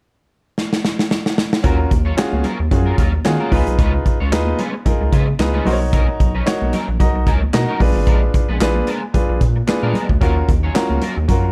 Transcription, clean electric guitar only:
1.64 F#3 C#4 F4 A#4
1.79 muted clean electric guitar stroke
1.90 muted clean electric guitar stroke
2.05 F#3 C#4 F4 C#5
2.32 muted clean electric guitar stroke
2.44 F#3 C#4 F4 A#4
2.59 muted clean electric guitar stroke
2.71 muted clean electric guitar stroke
2.86 F#3 C#4 F4 A#4
2.98 F#3 C#4 F4 A#4
3.13 muted clean electric guitar stroke
3.25 muted clean electric guitar stroke
3.40 F#3 C#4 F4 A#4
3.52 G#3 C#4 F4 B4
3.67 muted clean electric guitar stroke
3.79 G#3 C#4 F4 B4
3.94 muted clean electric guitar stroke
4.05 muted clean electric guitar stroke
4.20 G#3 C#4 F4 C#5
4.47 muted clean electric guitar stroke
4.59 G#3 C#4 F4 B4
4.74 muted clean electric guitar stroke
5.01 muted clean electric guitar stroke
5.12 G#3 C#4 F4 B4
5.27 muted clean electric guitar stroke
5.39 muted clean electric guitar stroke
5.54 G#3 C#4 F4 B4
5.66 F#3 C#4 D#4 A#4
5.81 muted clean electric guitar stroke
5.93 F#3 C#4 D#4 A#4
6.08 muted clean electric guitar stroke
6.20 muted clean electric guitar stroke
6.35 F#3 C#4 D#4 B4
6.62 muted clean electric guitar stroke
6.73 F#3 C#4 D#4 A#4
6.88 muted clean electric guitar stroke
7.15 muted clean electric guitar stroke
7.27 F#3 C#4 D#4 A#4
7.42 muted clean electric guitar stroke
7.53 muted clean electric guitar stroke
7.68 F#3 C#4 D#4 A#4
7.80 muted clean electric guitar stroke
7.95 muted clean electric guitar stroke
8.06 G#3 B3 D4 A#4
8.22 muted clean electric guitar stroke
8.34 muted clean electric guitar stroke
8.49 G#3 B3 D4 B4
8.75 muted clean electric guitar stroke
8.87 G#3 B3 D4 A#4
9.02 muted clean electric guitar stroke
9.14 muted clean electric guitar stroke
9.29 muted clean electric guitar stroke
9.56 muted clean electric guitar stroke
9.68 muted clean electric guitar stroke
9.83 G#3 B3 D4 A#4
9.94 G#3 B3 D4 A#4
10.10 muted clean electric guitar stroke
10.21 F#3 C#4 F4 A#4
10.36 muted clean electric guitar stroke
10.49 muted clean electric guitar stroke
10.63 F#3 C#4 F4 C#5
10.91 muted clean electric guitar stroke
11.02 F#3 C#4 F4 A#4
11.17 muted clean electric guitar stroke
11.44 muted clean electric guitar stroke

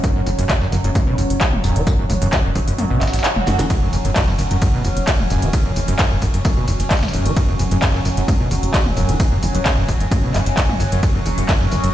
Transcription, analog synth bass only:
0.16 F#1
0.27 F#1
0.39 F#1
0.61 F#1
0.72 G1
0.84 F#1
1.07 F#1
1.18 F#1
1.30 F#1
1.53 E1
1.64 E1
1.76 E1
1.99 F#1
2.10 F#1
2.22 F#1
2.45 E1
2.56 F#1
2.68 F#1
2.91 A1
3.01 A1
3.14 A1
3.36 F#1
3.47 F#1
3.59 F#1
3.82 F#1
3.93 F#1
4.05 F#1
4.28 F#1
4.39 G1
4.51 F#1
4.74 F#1
4.85 F#1
4.97 F#1
5.20 E1
5.30 E1
5.42 E1
5.65 F#1
5.76 F#1
5.88 F#1
6.11 E1
6.22 F#1
6.34 F#1
6.57 F#1
6.68 F#1
6.80 F#1
7.03 F#1
7.14 F#1
7.25 F#1
7.49 F#1
7.59 F#1
7.71 F#1
7.94 F#1
8.05 G1
8.17 F#1
8.40 F#1
8.51 F#1
8.63 F#1
8.86 E1
8.97 E1
9.09 E1
9.32 F#1
9.43 F#1
9.55 F#1
9.78 E1
9.89 F#1
10.01 F#1
10.23 F#1
10.34 F#1
10.46 F#1
10.69 G1
10.80 G1
10.92 G1
11.15 F#1
11.26 F#1
11.38 F#1
11.61 F#1
11.72 G1
11.84 F#1

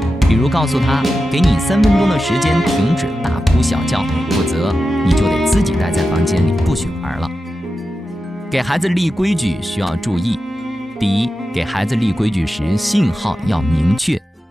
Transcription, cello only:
0.25 C4
1.46 C#4
1.86 D#4
2.26 F4
2.67 C4
3.49 C4
4.72 C#4
5.13 D#4
5.55 G3
5.76 G#3
6.39 A#3
6.81 C4
7.64 A#3
8.06 G#3
8.91 G3
9.11 G#3
10.16 C4
10.98 A#3
11.39 C4
11.79 C4
12.20 G3
12.41 G#3
13.44 C4

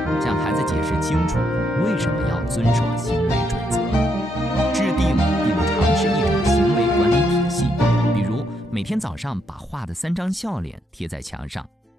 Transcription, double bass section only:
0.07 D#2
0.27 D#2
0.49 D#2
0.70 D#2
0.92 D#2
1.13 D#2
1.35 A#1
1.56 A#1
1.78 A#1
2.00 A#1
2.22 A#1
2.43 A#1
2.63 A#1
3.07 A#1
3.28 A#1
3.71 A#1
3.92 C2
4.34 C2
4.55 C2
4.97 C2
5.17 D#2
5.59 D#2
5.81 D#2
6.23 D#2
6.45 C#2
6.90 C#2
7.12 C#2
7.59 C#2
7.81 A#1

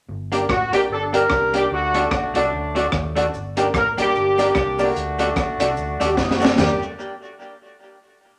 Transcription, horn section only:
0.51 F#4
0.74 G4
0.91 D4 A4
1.15 D4 G4 A#4
1.57 G4
1.72 A3 D4 F#4
2.13 F#4
2.37 F#3 A3 D4
3.77 A#4
4.01 A#3 D4 G4
4.42 A#3 D4 G4
4.81 A3 D4 F#4
6.05 G4
6.13 F#4
6.22 D#4
6.32 F#4
6.59 G4

